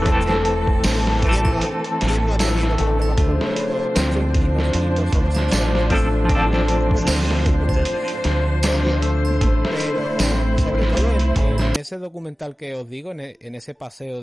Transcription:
0.00 0.81 E1 medium
0.00 3.14 E3 medium
0.00 1.17 E3 medium
0.00 0.72 C4 medium
0.00 3.14 C4 medium
0.00 1.89 E4 medium
0.00 3.14 A4 medium
0.05 2.78 A3 medium
0.05 1.19 A3 medium
0.05 1.20 C4 medium
0.05 kick loud
0.05 closed hi-hat medium
0.12 1.22 A4 loud
0.29 snare soft
0.45 closed hi-hat medium
0.67 kick medium
0.84 1.59 A1 medium
0.84 3.84 C4 medium
0.84 snare loud
0.84 open hi-hat medium
0.84 tambourine medium
1.07 snare medium
1.19 3.14 E3 medium
1.19 3.16 A3 medium
1.19 kick medium
1.19 closed hi-hat medium
1.25 3.17 C4 medium
1.25 3.19 A4 medium
1.45 kick medium
1.45 triangle medium
1.61 closed hi-hat medium
1.84 closed hi-hat soft
2.01 2.76 A1 medium
2.01 snare medium
2.01 closed hi-hat medium
2.39 5.01 E4 medium
2.39 snare loud
2.39 closed hi-hat medium
2.39 tambourine medium
2.63 snare soft
2.78 3.14 A1 medium
2.78 3.17 A3 medium
2.78 closed hi-hat medium
3.02 triangle medium
3.17 3.38 D2 loud
3.17 9.38 F3 medium
3.17 5.90 A3 medium
3.17 9.38 D4 medium
3.17 11.76 C5 medium
3.17 kick loud
3.17 closed hi-hat medium
3.41 snare soft
3.56 closed hi-hat medium
3.95 4.71 D2 loud
3.95 6.95 C4 medium
3.95 snare loud
3.95 closed hi-hat medium
3.95 tambourine medium
4.34 kick medium
4.34 closed hi-hat medium
4.59 snare soft
4.73 5.09 F2 medium
4.73 closed hi-hat medium
4.96 closed hi-hat soft
5.13 5.48 D2 medium
5.13 kick loud
5.13 closed hi-hat medium
5.35 snare soft
5.35 triangle medium
5.51 7.05 A1 medium
5.51 8.31 D4 medium
5.51 snare loud
5.51 closed hi-hat medium
5.51 tambourine medium
5.75 snare medium
5.89 6.06 F3 medium
5.89 6.29 A3 medium
5.89 6.06 C4 medium
5.89 6.07 D4 medium
5.89 kick medium
5.89 closed hi-hat medium
5.94 6.08 A4 medium
6.25 7.40 F3 medium
6.25 7.42 C4 medium
6.29 9.01 A3 medium
6.29 7.44 D4 medium
6.29 kick loud
6.29 closed hi-hat medium
6.35 7.45 A4 loud
6.53 snare soft
6.68 closed hi-hat medium
6.91 kick medium
7.07 7.83 D2 loud
7.07 10.07 C4 medium
7.07 snare loud
7.07 open hi-hat medium
7.07 tambourine medium
7.31 snare soft
7.46 kick medium
7.46 closed hi-hat medium
7.69 kick medium
7.69 triangle medium
7.85 closed hi-hat medium
8.08 closed hi-hat soft
8.24 9.39 D2 medium
8.24 snare medium
8.24 closed hi-hat medium
8.63 11.43 D4 medium
8.63 snare loud
8.63 closed hi-hat medium
8.63 tambourine medium
8.87 snare soft
9.02 9.40 A3 medium
9.02 closed hi-hat medium
9.25 triangle medium
9.40 9.61 A1 medium
9.40 11.76 A3 medium
9.40 11.76 E4 medium
9.40 kick loud
9.40 closed hi-hat medium
9.65 snare soft
9.80 closed hi-hat medium
10.19 10.94 A1 loud
10.19 11.76 C4 medium
10.19 snare loud
10.19 closed hi-hat medium
10.19 tambourine medium
10.58 kick medium
10.58 closed hi-hat medium
10.82 snare soft
10.97 11.32 C2 medium
10.97 closed hi-hat medium
11.19 closed hi-hat soft
11.36 11.71 A1 medium
11.36 kick medium
11.36 closed hi-hat medium
11.58 snare soft
11.58 triangle medium

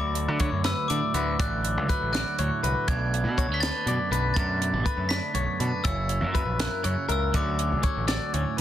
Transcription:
0.00 0.28 D2 loud
0.00 1.37 D2 medium
0.00 0.40 F#3 medium
0.00 0.14 A3 medium
0.00 0.65 F#4 medium
0.00 0.40 D5 medium
0.00 0.67 D6 medium
0.14 0.89 A3 medium
0.14 closed hi-hat medium
0.28 0.49 D3 medium
0.40 1.88 D3 medium
0.40 1.39 F#3 medium
0.40 0.64 C#5 medium
0.40 kick medium
0.40 closed hi-hat medium
0.52 0.73 F#2 medium
0.64 1.16 F#4 medium
0.64 0.89 B4 medium
0.64 0.91 E6 loud
0.64 snare loud
0.64 closed hi-hat medium
0.88 1.39 A2 medium
0.88 1.00 D3 medium
0.88 1.40 A3 medium
0.88 1.15 D5 medium
0.88 1.35 D6 medium
0.88 closed hi-hat medium
1.14 1.35 D2 loud
1.14 1.41 F#4 medium
1.14 1.40 B4 medium
1.14 closed hi-hat medium
1.38 1.77 A1 loud
1.38 2.88 D2 medium
1.38 1.90 F#3 medium
1.38 1.63 A3 medium
1.38 2.15 F#4 medium
1.38 1.89 D5 medium
1.38 1.86 F#6 loud
1.38 kick loud
1.38 closed hi-hat medium
1.63 2.40 A3 medium
1.63 closed hi-hat medium
1.77 1.87 C#2 medium
1.89 3.38 D3 medium
1.89 2.90 F#3 medium
1.89 2.13 B4 medium
1.89 2.12 F#6 medium
1.89 kick medium
1.89 closed hi-hat medium
2.02 2.22 A1 medium
2.13 2.64 F#4 medium
2.13 2.38 D5 medium
2.13 2.65 F#6 loud
2.13 snare loud
2.13 closed hi-hat medium
2.39 2.49 D2 medium
2.39 2.89 A2 medium
2.39 2.90 A3 medium
2.39 2.63 C#5 medium
2.39 closed hi-hat medium
2.63 2.74 C2 medium
2.63 2.91 F#4 medium
2.63 2.88 B4 medium
2.63 closed hi-hat medium
2.88 3.26 B1 loud
2.88 3.38 B2 medium
2.88 3.39 A3 medium
2.88 3.14 B3 medium
2.88 3.65 D4 medium
2.88 3.38 D5 medium
2.88 3.34 G#6 loud
2.88 kick loud
2.88 closed hi-hat loud
3.14 3.88 B3 medium
3.14 closed hi-hat medium
3.24 3.45 B2 loud
3.38 4.82 D3 medium
3.38 3.52 F#3 soft
3.38 3.63 C#5 medium
3.38 kick medium
3.38 closed hi-hat medium
3.48 3.70 D2 loud
3.48 4.35 A3 medium
3.54 3.62 B6 medium
3.60 3.87 B4 medium
3.60 4.33 A6 loud
3.60 snare loud
3.60 closed hi-hat loud
3.66 4.13 D4 medium
3.86 4.35 F#2 medium
3.86 3.97 B2 medium
3.86 4.12 D5 medium
3.86 closed hi-hat medium
3.90 4.35 B3 medium
4.11 4.32 B1 medium
4.11 4.37 D4 medium
4.11 4.37 B4 medium
4.11 closed hi-hat medium
4.34 4.74 F#2 loud
4.34 4.86 B2 medium
4.34 4.60 A3 medium
4.34 4.61 B3 medium
4.34 4.85 D5 medium
4.34 4.81 A6 medium
4.34 kick loud
4.34 closed hi-hat medium
4.39 5.08 D4 medium
4.61 4.74 A3 medium
4.61 closed hi-hat medium
4.73 4.84 A1 loud
4.73 5.33 B3 medium
4.84 5.84 D3 medium
4.84 5.81 A3 medium
4.84 5.11 B4 medium
4.84 kick medium
4.84 closed hi-hat medium
4.97 5.19 F#2 medium
5.09 5.60 D4 medium
5.09 5.34 D5 medium
5.09 5.87 B6 medium
5.09 snare loud
5.09 closed hi-hat medium
5.33 5.46 B1 medium
5.33 5.81 F#2 medium
5.33 5.82 B3 medium
5.33 5.60 C#5 medium
5.33 closed hi-hat medium
5.60 5.71 B2 medium
5.60 5.85 D4 medium
5.60 5.85 B4 medium
5.60 closed hi-hat medium
5.83 6.22 F#1 loud
5.83 7.30 F#2 medium
5.83 6.31 A#3 medium
5.83 6.09 C#4 medium
5.83 6.58 E4 medium
5.83 6.34 C#5 medium
5.83 6.55 E6 loud
5.83 kick loud
5.83 closed hi-hat medium
6.09 6.83 C#4 medium
6.09 closed hi-hat medium
6.21 6.42 F#2 loud
6.32 7.33 F#3 medium
6.32 7.30 A#3 soft
6.32 6.60 B4 medium
6.32 kick medium
6.32 closed hi-hat medium
6.45 6.67 A#1 medium
6.59 7.07 E4 medium
6.59 6.84 A#4 medium
6.59 7.11 F#6 medium
6.59 snare loud
6.59 closed hi-hat loud
6.83 6.95 F#2 medium
6.83 7.30 C#3 medium
6.83 7.33 C#4 medium
6.83 7.08 C#5 medium
6.83 closed hi-hat medium
7.08 7.30 C#2 medium
7.08 7.31 E4 medium
7.08 7.35 A#4 medium
7.08 7.36 E6 medium
7.08 closed hi-hat medium
7.32 8.60 D2 medium
7.32 7.74 D2 loud
7.32 7.82 F#3 medium
7.32 7.58 C#4 medium
7.32 8.08 F#4 medium
7.32 7.83 D5 medium
7.32 8.55 D6 medium
7.32 kick loud
7.32 closed hi-hat loud
7.59 8.33 C#4 medium
7.59 closed hi-hat medium
7.72 7.82 C#2 loud
7.83 8.60 D3 medium
7.83 8.60 F#3 medium
7.83 8.07 C#5 medium
7.83 kick medium
7.83 closed hi-hat medium
7.97 8.18 A1 medium
8.08 8.58 F#4 medium
8.08 8.33 D5 medium
8.08 snare loud
8.08 closed hi-hat medium
8.33 8.44 D2 medium
8.33 8.60 A2 medium
8.33 8.60 C#4 medium
8.33 8.57 C#5 medium
8.33 closed hi-hat medium
8.57 8.60 B4 medium

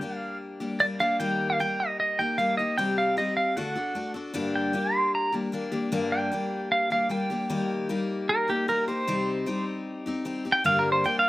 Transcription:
0.00 0.61 G3 medium
0.00 0.60 A#3 soft
0.00 0.60 D4 medium
0.00 0.60 G4 medium
0.00 0.17 G5 medium
0.17 0.37 F5 medium
0.60 0.78 G3 soft
0.60 0.79 A#3 soft
0.60 0.79 D4 medium
0.60 0.80 G4 medium
0.79 0.99 G3 soft
0.79 1.00 A#3 medium
0.79 0.99 D4 medium
0.79 0.98 G4 medium
0.79 0.86 D5 medium
1.00 1.19 G3 soft
1.00 1.19 A#3 soft
1.00 1.20 D4 soft
1.00 1.19 G4 medium
1.00 1.20 F5 medium
1.20 1.59 D#3 medium
1.20 1.58 G3 medium
1.20 1.59 A#3 medium
1.20 1.59 D#4 medium
1.20 1.60 G4 medium
1.20 1.47 G5 loud
1.50 1.60 F5 medium
1.60 2.18 G3 medium
1.60 2.19 A#3 medium
1.60 2.19 D#4 medium
1.60 2.18 G4 medium
1.60 1.80 G5 medium
1.80 1.99 D#5 medium
2.00 2.19 D#5 medium
2.19 2.38 A#3 soft
2.19 2.38 D#4 soft
2.19 2.38 G4 soft
2.19 2.37 G5 medium
2.38 2.58 G3 soft
2.38 2.58 A#3 medium
2.38 2.58 D#4 medium
2.38 2.58 G4 medium
2.38 2.56 F5 medium
2.57 2.78 A#3 soft
2.57 2.78 D#4 soft
2.57 2.78 G4 medium
2.57 2.76 D#5 medium
2.78 3.17 C3 medium
2.78 3.16 G3 medium
2.78 3.16 C4 medium
2.78 3.17 D#4 medium
2.78 3.17 G4 medium
2.78 2.96 G5 medium
2.98 3.16 F5 medium
3.17 3.56 G3 medium
3.17 3.57 C4 medium
3.17 3.57 D#4 medium
3.17 3.57 G4 medium
3.17 3.36 D#5 medium
3.37 3.57 F5 medium
3.57 3.76 D3 medium
3.57 3.76 A3 medium
3.57 3.76 D4 medium
3.57 3.75 F#4 medium
3.57 3.74 A4 medium
3.57 4.12 F#5 medium
3.75 3.94 D4 soft
3.75 3.95 F#4 soft
3.75 3.95 A4 medium
3.95 4.15 A3 medium
3.95 4.15 D4 medium
3.95 4.14 F#4 medium
3.95 4.13 A4 medium
4.14 4.33 D4 soft
4.14 4.34 F#4 medium
4.14 4.34 A4 medium
4.34 4.74 G2 medium
4.34 4.74 D3 medium
4.34 4.73 G3 medium
4.34 4.73 A#3 medium
4.34 4.73 D4 loud
4.34 4.74 G4 medium
4.56 4.94 G5 medium
4.73 5.34 G3 medium
4.73 5.34 A#3 medium
4.73 5.32 D4 medium
4.73 5.32 G4 medium
4.94 5.13 C6 medium
5.15 5.33 A#5 medium
5.32 5.51 G3 soft
5.32 5.52 A#3 soft
5.32 5.53 D4 soft
5.32 5.53 G4 soft
5.52 5.72 G3 medium
5.52 5.72 A#3 medium
5.52 5.71 D4 medium
5.52 5.70 G4 medium
5.72 5.91 G3 soft
5.72 5.91 A#3 medium
5.72 5.91 D4 medium
5.72 5.91 G4 medium
5.92 6.32 G2 medium
5.92 6.32 D3 medium
5.92 6.31 G3 medium
5.92 6.32 A#3 medium
5.92 6.32 D4 medium
5.92 6.33 G4 medium
6.12 6.70 G5 medium
6.32 6.92 G3 medium
6.32 6.90 A#3 medium
6.32 6.90 D4 medium
6.32 6.90 G4 medium
6.72 6.91 F5 medium
6.90 7.08 G3 soft
6.90 7.09 A#3 soft
6.90 7.10 D4 soft
6.90 7.10 G4 medium
6.90 7.11 F5 medium
7.09 7.30 G3 medium
7.09 7.30 A#3 medium
7.09 7.30 D4 medium
7.09 7.29 G4 medium
7.09 7.87 G5 loud
7.30 7.49 G3 soft
7.30 7.49 A#3 soft
7.30 7.50 D4 medium
7.30 7.49 G4 medium
7.50 7.89 D#3 medium
7.50 7.89 G3 medium
7.50 7.89 A#3 medium
7.50 7.90 D#4 medium
7.50 7.90 G4 medium
7.89 8.68 G3 medium
7.89 8.49 A#3 medium
7.89 8.48 D#4 medium
7.89 8.47 G4 medium
8.29 8.48 A#4 medium
8.48 8.67 A#3 soft
8.48 8.68 D#4 soft
8.48 8.68 G4 medium
8.68 8.88 G3 medium
8.68 8.88 A#3 medium
8.68 8.87 D#4 medium
8.68 8.86 G4 medium
8.68 8.88 A#4 medium
8.88 9.08 A#3 soft
8.88 9.07 D#4 medium
8.88 9.08 G4 medium
8.88 9.64 C5 medium
9.07 9.47 C3 medium
9.07 9.46 G3 medium
9.07 9.46 C4 medium
9.07 9.47 D#4 medium
9.07 9.48 G4 medium
9.46 10.25 G3 medium
9.46 10.06 C4 medium
9.46 10.06 D#4 medium
9.46 10.05 G4 medium
10.06 10.24 C4 medium
10.06 10.25 D#4 medium
10.06 10.25 G4 medium
10.25 10.45 G3 medium
10.25 10.45 C4 medium
10.25 10.45 D#4 medium
10.25 10.44 G4 medium
10.45 10.64 C4 soft
10.45 10.65 D#4 medium
10.45 10.64 G4 medium
10.52 10.65 G5 medium
10.64 11.04 G2 medium
10.64 11.04 D3 medium
10.64 11.04 G3 medium
10.64 11.04 A#3 medium
10.64 11.04 D4 medium
10.64 11.05 G4 medium
10.64 10.78 F5 medium
10.79 10.91 A#4 medium
10.92 11.04 C5 medium
11.04 11.29 G3 medium
11.04 11.29 A#3 medium
11.04 11.29 D4 medium
11.04 11.29 G4 medium
11.04 11.18 G5 medium
11.19 11.29 F5 medium

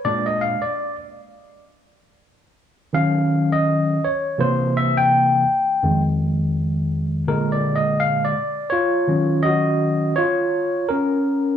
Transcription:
0.05 0.55 A#2 medium
0.05 0.55 G#3 soft
0.05 0.55 D4 medium
0.05 0.26 D5 loud
0.26 0.42 D#5 medium
0.41 0.63 F5 loud
0.62 0.95 D5 medium
2.93 3.98 D#3 medium
2.93 3.98 F#3 medium
2.93 3.99 C#4 medium
2.93 3.53 F5 loud
3.52 4.05 D#5 medium
4.04 4.41 C#5 medium
4.38 5.43 C3 medium
4.38 5.43 E3 medium
4.38 5.43 A#3 medium
4.38 4.77 C5 loud
4.77 4.97 E5 loud
4.97 6.01 G5 loud
5.83 7.24 F2 medium
5.83 7.24 D#3 medium
5.83 7.24 G#3 medium
7.28 8.32 A#2 medium
7.28 8.32 D3 medium
7.28 8.33 G#3 medium
7.28 7.50 A#4 medium
7.52 7.77 D5 medium
7.76 8.01 D#5 medium
8.00 8.25 F5 loud
8.25 8.69 D5 medium
8.70 9.41 F4 medium
8.70 9.46 C#5 loud
9.07 10.12 D#3 medium
9.07 10.13 F#3 soft
9.07 10.13 C#4 medium
9.43 10.13 F#4 medium
9.43 10.18 D#5 loud
10.16 10.86 F4 medium
10.16 10.91 C#5 loud
10.89 11.56 C#4 medium
10.89 11.56 A#4 medium

